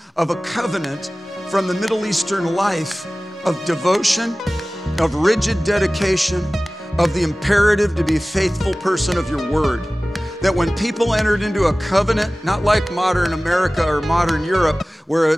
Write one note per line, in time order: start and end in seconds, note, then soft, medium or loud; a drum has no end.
0.32 0.49 F#3 medium
0.32 0.49 D#4 medium
0.32 0.49 C#5 medium
0.58 0.83 F#3 medium
0.58 0.84 D#4 medium
0.58 0.70 C#5 medium
0.58 0.84 C#5 medium
0.84 0.96 D#5 medium
0.84 finger snap loud
0.97 1.22 F#3 medium
0.97 1.22 D#4 medium
0.97 1.23 C#5 medium
1.23 1.34 C#5 medium
1.36 1.61 F#3 medium
1.36 1.61 D#4 medium
1.36 1.61 C#5 medium
1.36 1.58 D#5 medium
1.62 1.73 C#5 medium
1.75 1.92 F#3 medium
1.75 1.92 D#4 medium
1.75 1.92 C#5 medium
1.88 1.99 A#4 medium
1.88 finger snap loud
2.00 2.26 F#3 medium
2.00 2.26 D#4 medium
2.00 2.26 F4 medium
2.14 2.25 C#5 medium
2.40 2.56 F#3 medium
2.40 2.56 D#4 medium
2.40 2.57 F4 medium
2.65 2.91 F#3 medium
2.65 2.91 D#4 medium
2.65 2.77 C#5 medium
2.65 2.91 C#5 medium
2.91 3.02 D#5 medium
2.91 finger snap loud
3.04 3.29 F#3 medium
3.04 3.29 D#4 medium
3.04 3.29 C#5 medium
3.30 3.41 C#5 medium
3.43 3.68 F#3 medium
3.43 3.68 D#4 medium
3.43 3.68 C#5 medium
3.43 3.65 D#5 medium
3.69 3.80 C#5 medium
3.82 3.98 F#3 medium
3.82 3.99 D#4 medium
3.82 3.99 C#5 medium
3.95 4.36 G#4 medium
3.95 finger snap loud
4.07 4.33 F#3 medium
4.07 4.33 D#4 medium
4.07 4.33 C#5 medium
4.40 4.47 B4 medium
4.46 4.56 D#2 loud
4.46 4.63 F#3 medium
4.46 4.63 D#4 medium
4.46 4.95 A#4 loud
4.46 4.63 C#5 medium
4.46 kick loud
4.46 crash medium
4.59 finger snap medium
4.72 5.06 F#3 medium
4.72 5.06 D#4 medium
4.72 5.06 C#5 medium
4.86 4.95 D#2 medium
4.98 finger snap loud
4.98 kick loud
5.11 5.21 D#2 medium
5.24 5.41 F#3 medium
5.24 5.41 D#4 medium
5.24 5.41 F4 medium
5.24 5.72 C#5 loud
5.37 5.46 C#2 medium
5.50 5.69 D#2 medium
5.50 5.75 F#3 medium
5.50 5.75 D#4 medium
5.50 5.75 C#5 medium
5.50 kick loud
5.76 5.95 D#2 medium
5.76 6.03 D#5 loud
5.89 6.14 F#3 medium
5.89 6.14 D#4 medium
5.89 6.14 C#5 medium
6.02 6.11 D#3 loud
6.02 6.55 C#5 loud
6.02 finger snap loud
6.02 kick loud
6.28 6.37 D#2 medium
6.28 6.44 F#3 medium
6.28 6.44 D#4 medium
6.28 6.44 C#5 medium
6.41 6.50 D2 medium
6.53 6.70 F#3 medium
6.53 6.70 D#4 medium
6.53 6.95 D#5 loud
6.53 6.70 D#5 medium
6.53 kick loud
6.66 finger snap medium
6.79 7.13 F#3 medium
6.79 7.13 D#4 medium
6.79 7.13 C#5 medium
6.92 7.01 D#2 medium
6.98 7.05 B4 medium
7.05 7.79 A#4 medium
7.05 finger snap loud
7.05 kick loud
7.18 7.27 D#2 medium
7.31 7.48 F#3 medium
7.31 7.48 D#4 medium
7.31 7.48 C#5 medium
7.44 7.53 C#2 medium
7.57 7.76 D#2 medium
7.57 7.82 F#3 medium
7.57 7.82 D#4 medium
7.57 7.82 C#5 medium
7.57 kick loud
7.83 8.01 D#2 medium
7.96 8.21 F#3 medium
7.96 8.21 D#4 medium
7.96 8.21 C#5 medium
8.09 8.18 D#3 medium
8.09 finger snap loud
8.09 kick loud
8.34 8.44 D#2 medium
8.34 8.51 F#3 medium
8.34 8.51 D#4 medium
8.34 8.51 C#5 medium
8.47 8.57 A1 medium
8.60 8.70 A#1 loud
8.60 8.77 G#3 medium
8.60 8.77 D4 medium
8.60 9.09 A#4 loud
8.60 8.77 A#4 medium
8.60 kick loud
8.73 finger snap medium
8.86 9.19 G#3 medium
8.86 9.19 D4 medium
8.86 9.20 A#4 medium
8.99 9.08 A#1 medium
9.12 9.39 D5 loud
9.12 finger snap loud
9.12 kick loud
9.25 9.34 A#1 medium
9.37 9.54 G#3 medium
9.37 9.54 D4 medium
9.37 9.55 A#4 medium
9.37 9.65 D#5 loud
9.51 9.60 G#1 medium
9.63 9.89 G#3 medium
9.63 9.89 D4 medium
9.63 9.89 A#4 medium
9.63 10.17 D5 loud
9.63 kick loud
9.89 10.08 A#1 medium
10.02 10.27 G#3 medium
10.02 10.28 D4 medium
10.02 10.28 A#4 medium
10.15 10.25 A#2 medium
10.15 10.57 A#4 loud
10.15 finger snap loud
10.15 kick loud
10.41 10.51 A#1 medium
10.41 10.58 G#3 medium
10.41 10.58 D4 medium
10.41 10.58 F4 medium
10.54 10.63 A1 medium
10.60 10.67 A#4 medium
10.67 10.76 A#1 loud
10.67 10.84 G#3 medium
10.67 10.84 D4 medium
10.67 11.15 G#4 medium
10.67 10.84 A#4 medium
10.67 kick loud
10.93 11.26 G#3 medium
10.93 11.26 D4 medium
10.93 11.27 A#4 medium
11.06 11.15 A#1 medium
11.19 finger snap loud
11.19 kick loud
11.32 11.41 A#1 medium
11.45 11.61 G#3 medium
11.45 11.62 D4 medium
11.45 11.62 G#4 medium
11.58 11.67 G#1 medium
11.70 11.89 A#1 medium
11.70 11.96 G#3 medium
11.70 11.96 D4 medium
11.70 11.96 G#4 medium
11.70 kick loud
11.97 12.15 A#1 loud
12.09 12.34 G#3 medium
12.09 12.34 D4 medium
12.09 12.35 A#4 medium
12.22 12.32 A#2 medium
12.22 finger snap loud
12.22 kick loud
12.48 12.58 A#1 medium
12.48 12.65 G#3 medium
12.48 12.65 D4 medium
12.48 12.65 A#4 medium
12.61 12.70 G1 medium
12.74 12.83 G#1 loud
12.74 12.91 G#3 medium
12.74 12.91 F#4 medium
12.74 13.27 B4 loud
12.74 12.91 B4 medium
12.74 kick loud
12.87 finger snap medium
13.00 13.33 G#3 medium
13.00 13.33 F#4 medium
13.00 13.34 B4 medium
13.13 13.22 G#1 medium
13.25 13.50 D#5 loud
13.25 finger snap loud
13.25 kick loud
13.39 13.48 G#1 medium
13.51 13.68 G#3 medium
13.51 13.68 F#4 medium
13.51 13.69 B4 medium
13.51 13.78 F5 loud
13.64 13.74 F#1 medium
13.77 14.03 G#3 medium
13.77 14.03 F#4 medium
13.77 14.03 B4 medium
13.77 14.04 D#5 loud
13.77 kick loud
14.03 14.22 G#1 medium
14.03 14.27 G#4 medium
14.16 14.41 G#3 medium
14.16 14.41 F#4 medium
14.16 14.41 B4 medium
14.29 14.38 G#2 loud
14.29 14.53 B4 loud
14.29 finger snap loud
14.29 kick loud
14.54 14.64 G#1 medium
14.54 14.72 G#3 medium
14.54 14.72 F#4 medium
14.54 14.72 B4 medium
14.54 14.79 C#5 loud
14.68 14.77 G1 medium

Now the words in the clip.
of a covenant from the Middle Eastern life of devotion, of rigid dedication, of the imperative to be a faithful person of your word. That when people entered into a covenant, not like modern America or modern Europe, where